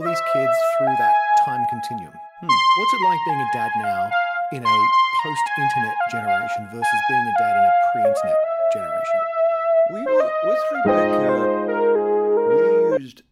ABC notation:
X:1
M:4/4
L:1/16
Q:"Swing 16ths" 1/4=111
K:Fm
V:1 name="Soft synth lead"
=e6 a8 z2 | z2 c'4 b2 a4 f2 f2 | z2 c'2 c'2 b2 a4 f2 f2 | z2 a4 f4- f d e2 =e2- |
=e8- e2 c _e4 f | e3 c3 B2 A3 B B3 c |]
V:2 name="Grand piano"
z16 | z16 | z16 | z16 |
z16 | [A,EFcg]16 |]